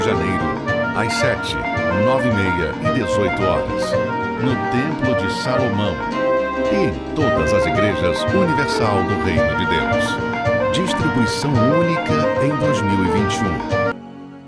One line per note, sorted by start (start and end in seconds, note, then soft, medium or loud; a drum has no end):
0.00 0.14 D#4 medium
0.00 0.12 A4 medium
0.00 0.13 A4 medium
0.00 0.13 A#4 medium
0.00 bodhran medium
0.04 0.14 A#3 soft
0.04 bodhran medium
0.11 0.29 C3 medium
0.11 0.29 G3 medium
0.11 0.52 G4 loud
0.11 0.41 G4 medium
0.11 bodhran medium
0.15 0.30 A#3 medium
0.15 0.29 D#4 medium
0.15 0.27 A#4 medium
0.28 0.39 A#3 medium
0.28 0.40 D#4 medium
0.28 0.40 A#4 medium
0.39 0.55 G3 medium
0.39 0.56 A#3 medium
0.39 0.56 D#4 medium
0.39 0.54 A#4 medium
0.39 0.54 C5 medium
0.39 bodhran medium
0.55 0.68 D#4 medium
0.55 0.67 A#4 medium
0.55 bodhran medium
0.59 0.68 A#3 medium
0.65 0.83 A#2 medium
0.65 0.83 D3 medium
0.65 0.84 F3 medium
0.65 0.84 A#3 medium
0.65 0.82 D5 loud
0.65 0.83 D5 medium
0.65 bodhran medium
0.70 0.83 D4 medium
0.70 0.82 A#4 medium
0.76 bodhran soft
0.82 0.94 A#3 soft
0.82 0.96 D4 medium
0.82 1.08 A#4 loud
0.82 1.08 A#4 medium
0.82 0.95 A#4 medium
0.87 0.93 F3 soft
0.94 1.10 F3 soft
0.94 1.10 A#3 medium
0.94 1.10 D4 medium
0.94 1.08 A#4 medium
0.94 bodhran medium
1.08 1.22 F3 soft
1.08 1.21 A#3 medium
1.08 1.22 D4 medium
1.08 1.22 A#4 medium
1.08 1.21 F5 loud
1.08 1.23 F5 medium
1.08 bodhran medium
1.16 bodhran medium
1.20 1.37 A#2 medium
1.20 1.37 D3 medium
1.20 1.38 F3 medium
1.20 1.37 A#3 medium
1.20 1.36 D4 medium
1.20 1.35 A#4 medium
1.20 1.35 D5 loud
1.20 1.38 D5 medium
1.20 bodhran medium
1.35 1.49 A#3 soft
1.35 1.49 D4 soft
1.35 1.44 A#4 medium
1.35 1.49 A#4 medium
1.35 1.47 A#4 medium
1.35 bodhran medium
1.40 1.48 F3 soft
1.46 1.65 F3 medium
1.46 1.62 A#4 medium
1.46 1.63 A#4 medium
1.46 bodhran medium
1.50 1.65 A#3 medium
1.50 1.65 D4 medium
1.50 1.62 A#4 medium
1.61 1.76 A#4 soft
1.61 1.74 F5 medium
1.61 1.76 F5 medium
1.61 bodhran medium
1.66 1.76 F3 soft
1.66 1.76 A#3 soft
1.66 1.76 D4 medium
1.74 1.92 A#2 medium
1.74 1.92 D3 medium
1.74 1.92 F3 medium
1.74 1.89 D5 loud
1.74 1.88 D5 medium
1.74 bodhran medium
1.78 1.92 A#3 medium
1.78 1.91 D4 medium
1.78 1.90 A#4 medium
1.84 1.91 A#4 medium
1.84 bodhran soft
1.90 2.04 A#3 soft
1.90 2.04 D4 soft
1.90 2.03 A#4 medium
1.90 2.19 C5 loud
1.90 2.02 C5 medium
1.90 bodhran medium
1.95 2.01 F3 soft
2.03 2.19 F3 medium
2.03 2.19 A#3 medium
2.03 2.18 D4 medium
2.03 2.16 A#4 medium
2.03 2.19 C5 medium
2.03 bodhran medium
2.18 2.32 A#3 medium
2.18 2.31 D4 medium
2.18 2.30 A#4 medium
2.18 2.31 D5 loud
2.18 2.32 D5 medium
2.18 bodhran medium
2.22 2.31 F3 soft
2.30 2.46 A#2 medium
2.30 2.46 D3 medium
2.30 2.47 F3 medium
2.30 2.47 A#3 medium
2.30 2.46 D4 medium
2.30 2.70 A#4 medium
2.30 2.71 A#4 medium
2.30 2.44 A#4 medium
2.30 bodhran medium
2.45 2.58 A#3 soft
2.45 2.59 D4 soft
2.45 2.58 A#4 medium
2.45 bodhran medium
2.50 2.57 F3 medium
2.58 2.74 F3 medium
2.58 2.74 A#3 medium
2.58 2.72 D4 medium
2.58 bodhran medium
2.62 2.71 A#4 medium
2.72 2.84 F3 soft
2.72 2.84 A#3 medium
2.72 2.85 D4 medium
2.72 2.85 A#4 medium
2.72 bodhran medium
2.84 3.00 C3 medium
2.84 3.00 G3 medium
2.84 3.01 A#3 medium
2.84 3.01 D#4 medium
2.84 2.99 A#4 medium
2.84 3.01 D#5 loud
2.84 2.99 D#5 loud
2.84 bodhran medium
2.92 bodhran soft
3.01 3.12 A#3 soft
3.01 3.13 D#4 medium
3.01 3.13 A#4 medium
3.01 3.08 C5 medium
3.01 3.26 C5 medium
3.09 3.27 G3 medium
3.09 3.28 A#3 medium
3.09 3.15 C5 medium
3.09 bodhran medium
3.14 3.29 D#4 medium
3.14 3.27 A#4 medium
3.14 3.27 C5 medium
3.27 3.41 D#4 medium
3.27 3.40 A#4 medium
3.27 3.39 F5 medium
3.27 3.38 F5 loud
3.27 bodhran medium
3.32 3.40 A#3 soft
3.32 bodhran medium
3.39 3.55 C3 medium
3.39 3.56 G3 medium
3.39 3.56 A#3 medium
3.39 3.56 D#4 medium
3.39 3.54 A#4 medium
3.39 3.55 D#5 medium
3.39 3.55 D#5 loud
3.39 bodhran medium
3.54 3.68 D#4 medium
3.54 3.67 A#4 medium
3.54 3.60 C5 medium
3.54 3.65 C5 medium
3.54 bodhran soft
3.59 3.67 A#3 soft
3.66 3.82 G3 medium
3.66 3.83 A#3 medium
3.66 3.83 D#4 medium
3.66 3.82 C5 medium
3.66 3.83 C5 medium
3.66 bodhran medium
3.70 3.81 A#4 medium
3.81 3.94 A#3 soft
3.81 3.94 D#4 medium
3.81 3.94 A#4 soft
3.81 3.91 D#5 medium
3.81 3.94 D#5 medium
3.81 bodhran medium
3.92 4.10 C3 medium
3.92 4.09 G3 medium
3.92 4.10 A#3 medium
3.92 4.10 D#4 medium
3.92 4.09 C5 loud
3.92 4.10 C5 medium
3.92 3.94 D5 medium
3.92 bodhran medium
3.96 4.09 A#4 medium
4.02 bodhran soft
4.08 4.37 A#4 loud
4.08 4.22 A#4 medium
4.08 4.50 A#4 medium
4.12 4.22 A#3 soft
4.12 4.23 D#4 soft
4.21 4.36 G3 medium
4.21 4.38 A#3 medium
4.21 4.38 D#4 medium
4.21 4.36 A#4 medium
4.21 bodhran medium
4.37 4.48 A#3 medium
4.37 4.49 D#4 medium
4.37 4.48 A4 medium
4.37 4.49 A#4 medium
4.37 bodhran medium
4.44 4.88 G4 loud
4.44 bodhran medium
4.48 4.64 C3 medium
4.48 4.64 G3 medium
4.48 4.64 A#3 medium
4.48 4.64 D#4 medium
4.48 4.89 G4 medium
4.48 4.62 A#4 medium
4.48 bodhran medium
4.64 4.75 A#3 soft
4.64 4.76 D#4 medium
4.64 4.76 A#4 medium
4.64 bodhran medium
4.75 4.91 G3 medium
4.75 4.91 A#3 medium
4.75 4.91 D#4 medium
4.75 4.90 A#4 medium
4.75 bodhran medium
4.91 5.05 A#3 soft
4.91 5.04 D#4 medium
4.91 5.03 A#4 medium
4.91 bodhran medium
5.01 5.19 A#2 medium
5.01 5.19 D3 medium
5.01 5.19 F3 medium
5.01 5.18 D5 medium
5.01 bodhran medium
5.06 5.20 A#3 medium
5.06 5.18 D4 medium
5.06 5.17 A#4 medium
5.11 bodhran soft
5.18 5.31 A#3 soft
5.18 5.31 D4 medium
5.18 5.43 A#4 loud
5.18 5.58 A#4 medium
5.18 5.30 A#4 soft
5.22 5.30 F3 soft
5.30 5.46 F3 medium
5.30 5.47 A#3 medium
5.30 5.47 D4 medium
5.30 bodhran medium
5.35 5.46 A#4 medium
5.44 5.58 A#4 medium
5.44 5.57 D#5 medium
5.44 bodhran medium
5.49 5.58 F3 soft
5.49 5.59 A#3 medium
5.49 5.59 D4 medium
5.49 bodhran medium
5.55 5.73 A#2 medium
5.55 5.73 D3 medium
5.55 5.70 D5 loud
5.55 5.73 D5 medium
5.55 bodhran medium
5.60 5.74 F3 medium
5.60 5.74 A#3 medium
5.60 5.73 D4 medium
5.60 5.72 A#4 medium
5.71 5.84 A#3 medium
5.71 5.85 D4 soft
5.71 5.84 A#4 medium
5.71 5.85 A#4 soft
5.71 5.84 A#4 medium
5.71 bodhran medium
5.77 5.82 F3 soft
5.83 5.99 F3 medium
5.83 6.00 A#3 medium
5.83 6.01 D4 medium
5.83 6.00 C5 medium
5.83 5.99 C5 medium
5.83 bodhran medium
5.87 5.99 A#4 medium
5.98 6.11 A#4 medium
5.98 6.12 A#4 soft
5.98 6.12 A#4 medium
5.98 bodhran medium
6.02 6.11 F3 soft
6.02 6.11 A#3 soft
6.02 6.11 D4 medium
6.11 6.26 C3 medium
6.11 6.27 G3 medium
6.11 6.27 C4 medium
6.11 6.27 D#4 medium
6.11 6.25 G4 medium
6.11 6.89 C5 loud
6.11 6.90 C5 medium
6.26 6.37 C4 soft
6.26 6.38 D#4 soft
6.26 6.38 G4 soft
6.37 6.53 G3 medium
6.37 6.54 C4 medium
6.37 6.54 D#4 medium
6.37 6.52 G4 medium
6.53 6.64 C4 medium
6.53 6.65 D#4 medium
6.53 6.65 G4 medium
6.65 6.81 C3 medium
6.65 6.81 G3 medium
6.65 6.81 C4 medium
6.65 6.80 D#4 loud
6.65 6.78 G4 medium
6.79 6.92 C4 soft
6.79 6.93 D#4 soft
6.79 6.92 G4 medium
6.92 7.08 G3 medium
6.92 7.08 C4 medium
6.92 7.08 D#4 medium
6.92 7.05 G4 medium
7.06 7.20 C4 soft
7.06 7.19 D#4 soft
7.06 7.19 G4 medium
7.19 7.35 C3 medium
7.19 7.35 G3 medium
7.19 7.36 A#3 medium
7.19 7.35 D#4 medium
7.19 7.34 G4 medium
7.19 7.34 D#5 loud
7.19 7.37 D#5 loud
7.19 bodhran medium
7.28 bodhran soft
7.35 7.47 A#3 soft
7.35 7.48 D#4 soft
7.35 7.47 G4 medium
7.35 7.61 C5 medium
7.35 7.64 C5 loud
7.47 7.63 G3 soft
7.47 7.63 A#3 medium
7.47 7.62 D#4 medium
7.47 7.60 G4 medium
7.47 bodhran medium
7.61 7.75 A#3 soft
7.61 7.75 D#4 medium
7.61 7.73 G4 medium
7.61 7.74 F5 loud
7.61 7.75 F5 loud
7.61 bodhran medium
7.68 bodhran medium
7.74 7.90 C3 medium
7.74 7.90 G3 medium
7.74 7.90 A#3 medium
7.74 7.90 D#4 medium
7.74 7.88 G4 medium
7.74 7.89 D#5 loud
7.74 bodhran medium
7.89 8.02 A#3 medium
7.89 8.02 D#4 medium
7.89 8.01 G4 medium
7.89 8.01 C5 medium
7.89 8.00 C5 medium
7.89 bodhran soft
8.01 8.17 G3 medium
8.01 8.18 A#3 medium
8.01 8.17 D#4 medium
8.01 8.29 C5 medium
8.01 8.18 C5 loud
8.01 bodhran medium
8.06 8.15 G4 medium
8.16 8.28 A#3 soft
8.16 8.28 D#4 medium
8.16 8.28 G4 soft
8.16 8.30 D#5 medium
8.16 bodhran medium
8.27 8.43 C3 medium
8.27 8.44 G3 medium
8.27 8.44 A#3 medium
8.27 8.44 D#4 medium
8.27 8.42 G4 medium
8.27 8.43 C5 loud
8.27 8.45 C5 loud
8.27 bodhran medium
8.36 bodhran soft
8.44 8.55 A#3 soft
8.44 8.56 D#4 medium
8.44 8.56 G4 medium
8.44 8.78 A#4 medium
8.44 8.72 A#4 loud
8.55 8.71 G3 medium
8.55 8.71 A#3 medium
8.55 8.70 D#4 medium
8.55 8.68 G4 medium
8.55 bodhran medium
8.69 8.83 D#4 medium
8.69 8.82 G4 medium
8.69 8.84 A4 medium
8.69 bodhran medium
8.73 8.84 A#3 soft
8.73 bodhran medium
8.79 8.84 A4 medium
8.79 bodhran medium
8.83 8.98 C3 medium
8.83 8.99 G3 medium
8.83 8.99 A#3 medium
8.83 8.98 D#4 medium
8.83 9.23 G4 medium
8.83 9.23 G4 loud
8.83 8.96 G4 medium
8.97 9.09 A#3 soft
8.97 9.11 D#4 soft
8.97 9.10 G4 medium
8.97 bodhran medium
9.09 9.25 G3 medium
9.09 9.26 A#3 medium
9.09 9.25 D#4 medium
9.09 9.23 G4 medium
9.09 bodhran medium
9.24 9.37 A#3 medium
9.24 9.38 D#4 medium
9.24 9.37 G4 medium
9.24 bodhran medium
9.36 9.52 A#2 medium
9.36 9.53 D3 medium
9.36 9.53 F3 medium
9.36 9.53 A#3 medium
9.36 9.52 D4 loud
9.36 9.50 A#4 medium
9.36 9.53 D5 loud
9.36 bodhran medium
9.45 bodhran soft
9.50 9.65 D4 soft
9.50 9.91 A#4 medium
9.50 9.64 A#4 medium
9.50 9.81 A#4 loud
9.55 9.62 F3 soft
9.55 9.64 A#3 medium
9.64 9.79 F3 medium
9.64 9.80 A#3 medium
9.64 9.79 D4 medium
9.64 9.78 A#4 medium
9.64 bodhran medium
9.79 9.92 F3 medium
9.79 9.92 A#3 medium
9.79 9.92 D4 medium
9.79 9.91 A#4 medium
9.79 9.92 F5 loud
9.79 bodhran medium
9.86 bodhran medium
9.91 10.07 A#2 medium
9.91 10.07 D3 medium
9.91 10.08 F3 medium
9.91 10.08 A#3 medium
9.91 10.08 D4 medium
9.91 10.06 A#4 medium
9.91 10.07 D5 loud
9.91 bodhran medium
10.06 10.19 D4 medium
10.06 10.16 A#4 medium
10.06 10.19 A#4 medium
10.06 bodhran medium
10.10 10.17 F3 soft
10.10 10.19 A#3 medium
10.18 10.34 F3 medium
10.18 10.34 A#3 medium
10.18 10.33 D4 medium
10.18 10.32 A#4 medium
10.18 10.34 A#4 medium
10.18 10.32 A#4 medium
10.18 bodhran loud
10.33 10.44 F3 soft
10.33 10.45 A#3 medium
10.33 10.46 D4 soft
10.33 10.45 A#4 medium
10.33 10.44 F5 medium
10.33 10.46 F5 medium
10.33 bodhran medium
10.45 10.60 A#2 medium
10.45 10.61 D3 medium
10.45 10.61 F3 medium
10.45 10.61 A#3 medium
10.45 10.61 D4 loud
10.45 10.60 A#4 medium
10.45 10.61 D5 loud
10.45 bodhran medium
10.53 bodhran soft
10.60 10.73 D4 medium
10.60 10.73 A#4 soft
10.60 10.86 C5 loud
10.60 10.89 C5 medium
10.60 bodhran medium
10.64 10.72 F3 soft
10.64 10.73 A#3 medium
10.72 10.88 F3 medium
10.72 10.89 A#3 medium
10.72 10.88 D4 medium
10.72 10.87 A#4 medium
10.72 bodhran medium
10.88 10.99 F3 medium
10.88 11.00 A#3 medium
10.88 11.00 D4 medium
10.88 11.00 A#4 medium
10.88 11.00 D5 medium
10.88 bodhran medium
10.94 bodhran medium
10.99 11.15 A#2 medium
10.99 11.15 D3 medium
10.99 11.15 F3 medium
10.99 11.16 A#3 medium
10.99 11.14 D4 medium
10.99 11.40 A#4 medium
10.99 11.40 A#4 loud
10.99 11.13 A#4 medium
10.99 bodhran medium
11.14 11.24 F3 soft
11.14 11.26 A#3 medium
11.14 11.26 D4 soft
11.14 11.26 A#4 medium
11.14 bodhran medium
11.25 11.41 F3 medium
11.25 11.42 A#3 medium
11.25 11.41 D4 medium
11.25 11.40 A#4 medium
11.25 bodhran medium
11.41 11.55 F3 medium
11.41 11.54 A#3 medium
11.41 11.54 D4 medium
11.41 11.54 A#4 medium
11.41 bodhran medium
11.49 bodhran medium
11.54 11.70 C3 medium
11.54 11.70 G3 medium
11.54 11.70 A#3 medium
11.54 11.69 D#4 medium
11.54 11.68 A#4 medium
11.54 11.68 D#5 medium
11.54 11.71 D#5 loud
11.54 bodhran loud
11.62 bodhran soft
11.69 11.82 A#3 soft
11.69 11.82 D#4 soft
11.69 11.81 A#4 soft
11.69 11.98 C5 medium
11.69 11.98 C5 loud
11.81 11.97 G3 medium
11.81 11.97 A#3 medium
11.81 11.97 D#4 medium
11.81 11.95 A#4 medium
11.81 bodhran medium
11.96 12.07 A#3 medium
11.96 12.07 D#4 medium
11.96 12.08 A#4 medium
11.96 12.08 F5 loud
11.96 12.09 F5 medium
11.96 bodhran medium
12.03 bodhran medium
12.07 12.23 C3 medium
12.07 12.23 G3 medium
12.07 12.24 A#3 medium
12.07 12.23 D#4 medium
12.07 12.21 A#4 medium
12.07 12.24 D#5 loud
12.07 12.36 D#5 medium
12.07 bodhran medium
12.22 12.35 A#3 soft
12.22 12.36 D#4 medium
12.22 12.35 A#4 medium
12.22 12.33 C5 medium
12.22 bodhran medium
12.35 12.50 G3 medium
12.35 12.51 A#3 medium
12.35 12.51 D#4 medium
12.35 12.49 A#4 medium
12.35 12.51 C5 medium
12.35 bodhran medium
12.50 12.63 D#4 soft
12.50 12.62 A#4 medium
12.50 12.63 D#5 medium
12.50 bodhran medium
12.54 12.63 A#3 soft
12.62 12.78 C3 medium
12.62 12.78 G3 medium
12.62 12.79 A#3 medium
12.62 12.79 D#4 medium
12.62 12.77 A#4 medium
12.62 12.76 C5 loud
12.62 12.78 C5 medium
12.62 bodhran medium
12.70 bodhran soft
12.75 13.02 A#4 medium
12.75 13.06 A#4 loud
12.75 12.90 A#4 medium
12.81 12.91 A#3 soft
12.81 12.91 D#4 soft
12.90 13.05 G3 medium
12.90 13.06 A#3 medium
12.90 13.05 D#4 medium
12.90 bodhran medium
12.94 13.03 A#4 medium
13.04 13.16 A#3 medium
13.04 13.16 D#4 medium
13.04 13.17 A4 medium
13.04 13.16 A4 medium
13.04 13.16 A#4 medium
13.04 bodhran medium
13.11 bodhran medium
13.16 13.32 C3 medium
13.16 13.32 G3 medium
13.16 13.32 A#3 medium
13.16 13.32 D#4 medium
13.16 13.56 G4 loud
13.16 13.56 G4 medium
13.16 13.30 A#4 medium
13.16 bodhran medium
13.31 13.43 A#3 soft
13.31 13.44 D#4 soft
13.31 13.43 A#4 medium
13.31 bodhran medium
13.44 13.59 G3 medium
13.44 13.60 A#3 medium
13.44 13.60 D#4 medium
13.44 13.58 A#4 medium
13.44 bodhran medium
13.60 13.70 A#3 medium
13.60 13.71 D#4 medium
13.60 13.70 A#4 medium
13.60 bodhran medium
13.69 13.85 A#2 medium
13.69 13.86 D3 medium
13.69 13.86 F3 medium
13.69 13.87 A#3 medium
13.69 13.85 D4 medium
13.69 13.84 A#4 loud
13.69 13.86 D5 loud
13.69 13.86 D5 medium
13.69 bodhran medium
13.79 bodhran soft
13.85 13.92 A#3 medium
13.85 13.92 D4 medium
13.85 13.92 A#4 medium
13.85 13.92 A#4 loud
13.85 13.92 A#4 medium